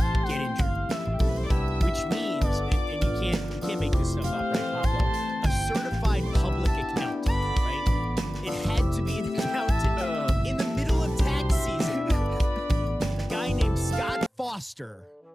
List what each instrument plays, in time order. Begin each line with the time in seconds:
Already playing: tine electric piano E3 A3 C4 E4 G4, violin section C5 C6
0.00 fingered electric bass A1, analog synth lead A5
0.15 kick, muted triangle
0.23 analog synth lead F#5
0.29 analog synth lead G5, closed hi-hat, muted triangle
0.45 muted triangle
0.58 fingered electric bass G1, analog synth lead F5, kick, closed hi-hat, muted conga, low conga, triangle
0.75 muted triangle
0.89 analog synth lead E5, snare, closed hi-hat, high conga, muted triangle
0.98 violin section E4 E5
1.05 fingered electric bass A1, violin section F4 F5, muted triangle
1.13 violin section G4 G5
1.19 fingered electric bass B1, tine electric piano A3 C4 E4 G4, violin section A4 A5, kick, open hi-hat, high conga, triangle
1.28 violin section B4 B5
1.36 violin section C5 C6, high conga, muted triangle
1.43 violin section D5 D6
1.49 fingered electric bass C2, tine electric piano B3 D4 E4 G4, violin section E5 E6, kick, closed hi-hat, muted triangle
1.68 muted triangle
1.81 analog synth lead E5, kick, closed hi-hat, muted conga, triangle
1.97 muted fingered electric bass stroke, muted triangle
2.10 tine electric piano B3 D4 E4 A4, analog synth lead E5, snare, closed hi-hat, high conga, muted triangle
2.27 muted triangle
2.40 fingered electric bass G1, tine electric piano B3 D4 F4 A4, violin section D5 D6, analog synth lead D5, kick, closed hi-hat, triangle
2.58 muted triangle
2.71 analog synth lead D5, kick, closed hi-hat, muted triangle
2.87 muted triangle
3.01 fingered electric bass A1, vibraphone F4, kick, closed hi-hat, muted conga, low conga, triangle
3.18 muted triangle
3.32 fingered electric bass G1, snare, closed hi-hat, high conga, muted triangle
3.48 snare, muted triangle
3.61 tine electric piano B3 D4 F4 A4, open hi-hat, high conga, triangle
3.79 fingered electric bass G1, high conga, muted triangle
3.92 fingered electric bass F1, tine electric piano A3 C4 E4 G4, violin section C5 C6, kick, closed hi-hat, muted conga, muted triangle
4.10 muted triangle
4.22 analog synth lead F5, vibraphone G5, closed hi-hat, muted conga, triangle
4.39 muted fingered electric bass stroke, muted triangle
4.53 tine electric piano E3 A3 C4 G4, snare, closed hi-hat, high conga, muted triangle
4.69 muted triangle
4.83 fingered electric bass A1, analog synth lead A5, kick, closed hi-hat, triangle
4.99 kick, muted triangle
5.14 closed hi-hat, muted triangle
5.30 muted triangle
5.44 fingered electric bass G1, analog synth lead G5, kick, closed hi-hat, muted conga, low conga, triangle
5.61 muted triangle
5.74 vibraphone G5, snare, closed hi-hat, high conga, muted triangle
5.83 violin section E4 E5
5.91 fingered electric bass A1, violin section F4 F5, snare, muted triangle
5.97 violin section G4 G5
6.04 fingered electric bass B1, tine electric piano A3 C4 E4 G4, violin section A4 A5, kick, open hi-hat, high conga, triangle
6.13 violin section B4 B5
6.21 violin section C5 C6, high conga, muted triangle
6.28 violin section D5 D6
6.34 fingered electric bass C2, tine electric piano B3 D4 E4 G4, violin section E5 E6, kick, closed hi-hat, muted triangle
6.52 muted triangle
6.65 analog synth lead A5, kick, closed hi-hat, muted conga, triangle
6.82 muted fingered electric bass stroke, muted triangle
6.96 tine electric piano B3 D4 E4 G4, analog synth lead G5, snare, closed hi-hat, high conga, muted triangle
7.12 muted triangle
7.26 fingered electric bass G1, tine electric piano B3 D4 F4 A4, violin section D5 D6, analog synth lead B5, kick, closed hi-hat, triangle
7.43 muted triangle
7.56 vibraphone D6, kick, closed hi-hat, muted triangle
7.73 muted triangle
7.86 fingered electric bass A1, kick, closed hi-hat, muted conga, low conga, triangle
8.04 muted triangle
8.17 fingered electric bass G1, snare, closed hi-hat, high conga, muted triangle
8.34 snare, muted triangle
8.47 tine electric piano B3 D4 F4 A4, vibraphone E6, open hi-hat, high conga, triangle
8.63 fingered electric bass G1, high conga, muted triangle
8.77 fingered electric bass F1, tine electric piano A3 C4 E4 G4, violin section E5 E6, kick, closed hi-hat, muted conga, muted triangle
8.95 muted triangle
9.07 closed hi-hat, muted conga, triangle
9.24 muted fingered electric bass stroke, muted triangle
9.37 tine electric piano A3 C4 E4 G4, analog synth lead G5, snare, closed hi-hat, high conga, muted triangle
9.54 muted triangle
9.68 fingered electric bass A1, analog synth lead A5, kick, closed hi-hat, triangle
9.84 kick, muted triangle
9.98 analog synth lead E5, closed hi-hat, muted triangle
10.15 muted triangle
10.28 fingered electric bass G1, kick, closed hi-hat, muted conga, low conga, triangle
10.45 muted triangle
10.59 vibraphone A5, snare, closed hi-hat, high conga, muted triangle
10.75 fingered electric bass A1, snare, muted triangle
10.88 fingered electric bass B1, tine electric piano A3 C4 E4 G4, violin section F4 F5, kick, open hi-hat, high conga, triangle
10.98 violin section G4 G5
11.05 violin section A4 A5, high conga, muted triangle
11.12 violin section B4 B5
11.19 fingered electric bass C2, tine electric piano B2 D4 E4 G4, violin section C5 C6, kick, closed hi-hat, muted triangle
11.37 muted triangle
11.49 analog synth lead E5, kick, closed hi-hat, muted conga, triangle
11.66 muted fingered electric bass stroke, muted triangle
11.79 tine electric piano B3 D4 E4 G4, analog synth lead E5, snare, closed hi-hat, high conga, muted triangle
11.95 muted triangle
12.09 fingered electric bass G1, tine electric piano B3 D4 F4 A4, violin section B4 B5, analog synth lead D5, kick, closed hi-hat, triangle
12.26 muted triangle
12.40 analog synth lead D5, kick, closed hi-hat, muted triangle
12.56 muted triangle
12.70 fingered electric bass A1, kick, closed hi-hat, muted conga, low conga, triangle
12.87 muted triangle
13.00 fingered electric bass G1, vibraphone G5, snare, closed hi-hat, high conga, muted triangle
13.16 snare, muted triangle
13.30 tine electric piano B3 D4 F4 B4, open hi-hat, high conga, triangle
13.47 fingered electric bass G1, high conga, muted triangle
13.61 fingered electric bass F1, tine electric piano C4 E4 G4 A4, violin section A4 A5, kick, closed hi-hat, muted triangle
13.78 muted triangle
13.91 analog synth lead F5, closed hi-hat, muted conga, triangle
14.08 muted fingered electric bass stroke, muted triangle
14.21 tine electric piano E3 C4 G4 A4, snare, closed hi-hat, high conga, muted triangle